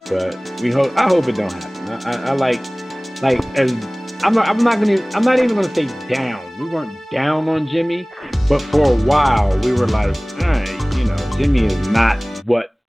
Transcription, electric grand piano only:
\new Staff \with { instrumentName = "Electric grand piano" } { \time 4/4 \key g \major \tempo 4 = 116 <fis c' d' e' a'>8. <fis c' d' e' a'>8. <fis c' d' e' a'>8. <fis c' d' e' a'>4 <fis c' d' e' a'>8. | <fis c' d' e' a'>8. <fis c' d' e' a'>8. <fis c' d' e' a'>8. <fis c' d' e' a'>4 <fis c' d' e' a'>8. | <fis c' d' e' b'>8. <fis c' d' e' b'>8. <fis c' d' e' b'>8. <fis c' d' e' b'>4 <fis c' d' e' b'>8. | r1 |
<g b d' fis' a'>8. <g b d' fis' a'>8. <g b d' fis' a'>8. <g b d' fis' a'>4 <g b d' fis' a'>8. | <g b d' fis' a'>8. <g b d' fis' a'>8. <g b d' fis' a'>8. <g b d' fis' a'>4 <g b d' e' b'>8. | }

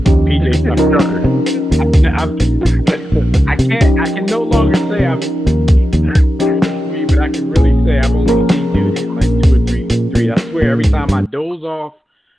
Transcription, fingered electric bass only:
\new Staff \with { instrumentName = "Fingered electric bass" } { \clef bass \time 4/4 \key ees \mixolydian \tempo 4 = 64 ees,8. des,16 r16 c16 r16 ees,8 r16 bes,,16 bes,,16 r16 bes,,16 des,16 c16 | r8. des,16 r16 c16 r16 ees,16 r16 ees,16 r4. | bes,,8. aes,,16 r16 g,16 r16 bes,,8 r16 bes,16 bes,16 r16 bes,16 aes,16 g,16 | }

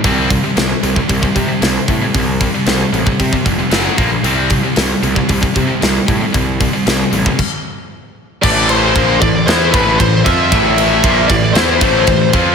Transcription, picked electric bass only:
\new Staff \with { instrumentName = "Picked electric bass" } { \clef bass \time 4/4 \key a \minor \tempo 4 = 114 c,4 c,8 c,8 c,8 c8 c,8 a,8 | c,4 c,8 a,,8 c8 f,,8 fis,,8 bes,,8 | c,4 c,8 c,8 c,8 c8 c,8 a,8 | c,4 c,8 a,,8 r2 |
a,,4 bes,,8 a,,8 e,8 a,,8 a,,8 f,8 | a,,4 bes,,8 a,,8 e,8 a,,8 a,,8 f,8 | }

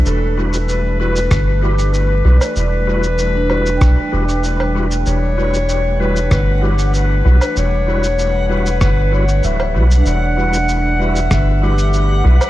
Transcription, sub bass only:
\new Staff \with { instrumentName = "Sub bass" } { \clef bass \time 4/4 \key e \dorian \tempo 4 = 96 e,,2 g,,4. b,,8 | e,,2 b,,8 e,,4. | e,,2 g,,4. b,,8 | e,,2 g,,4 d,,8 b,,8 |
e,,2 g,,4. b,,8 | }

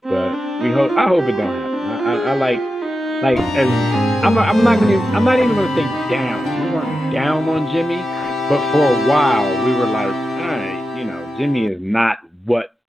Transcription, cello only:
\new Staff \with { instrumentName = "Cello" } { \clef bass \time 3/4 \key g \phrygian \tempo 4 = 97 r2. | r2. | f,8 bes,8 aes,8 g,8 fis,8 a,8 | g,8 d8 b,8 c8 d8 ees8 |
c2.~ | c2. | }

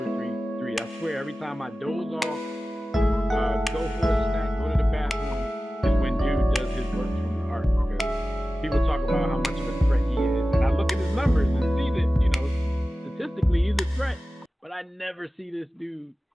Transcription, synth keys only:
\new Staff \with { instrumentName = "Synth keys" } { \time 4/4 \key cis \phrygian \tempo 4 = 83 << { <e' cis''>4 r2 <e' b'>4 | <gis' e''>8 <a' fis''>4 <gis' e''>4. <gis' e''>4 | <e' cis''>8 <fis' d''>2 r8 <gis' e''>4 | <e' cis''>8 <d' b'>4. <cis' a'>8 <e' cis''>4. |
<e' b'>2. r4 | } \\ { <gis b e'>4. r4 <gis b e'>8 r4 | <gis a e'>8 r4 <gis a e'>8 r2 | <fis gis d'>8 r4 <fis gis d'>8 r2 | r8 <e fis cis'>4. r4. <e gis b>8~ |
<e gis b>2.~ <e gis b>8 r8 | } >> }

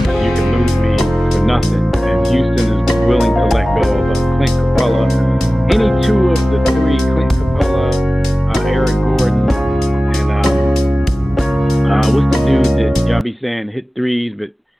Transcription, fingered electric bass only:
\new Staff \with { instrumentName = "Fingered electric bass" } { \clef bass \time 6/8 \key f \minor \tempo 4. = 64 f,,4. f,,4 a,,8 | r2 r8 g,,8 | f,,4. c,4 bes,,8 | c,4. c,4 e,,8 |
ges,,4. aes,,4 c,8 | des,2~ des,8 c,8 | des,2~ des,8 bes,,8 | }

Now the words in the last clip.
you can lose me for nothing. And Houston is willing to let go of a Clint Capela, any two of the three, Clint Capela, uh, Eric Gordon, and um, uh, what's the dude that y'all be saying hit threes, but